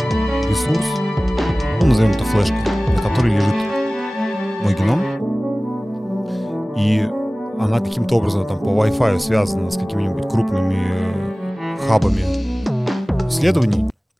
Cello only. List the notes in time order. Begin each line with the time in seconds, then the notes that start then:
0.11 A3
0.31 C#4
0.53 B3
0.75 A3
0.96 G3
1.17 F#3
1.39 E3
1.60 D3
1.81 A3
2.02 C#4
2.23 B3
2.45 A3
2.66 G3
2.87 F#3
3.09 E3
3.30 C#3
3.51 A3
3.73 C#4
3.94 B3
4.15 A3
4.36 G3
4.58 F#3
4.79 E3
5.00 C#3
5.21 A3
5.43 C#4
5.64 B3
5.85 A3
6.07 G3
6.28 F#3
6.49 E3
6.70 D3
6.91 A3
7.12 C#4
7.34 B3
7.56 A3
7.76 G3
7.98 F#3
8.19 E3
8.40 D3
8.62 A3
8.83 C#4
9.04 B3
9.26 A3
9.47 G3
9.68 F#3
9.89 E3
10.11 C#3
10.32 A3
10.54 C#4
10.75 B3
10.96 A3
11.17 G3
11.39 F#3
11.59 E3
11.81 C#3
12.02 A3
12.23 C#4
12.44 B3
12.66 A3
12.88 G3
13.09 F#3
13.30 E3
13.51 D3
13.72 A3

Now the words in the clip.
ресурс, ну, назовем это флешкой, на которой лежит мой геном, и она каким-то образом там по Wi-Fi связана с какими-нибудь крупными э, хабами исследований,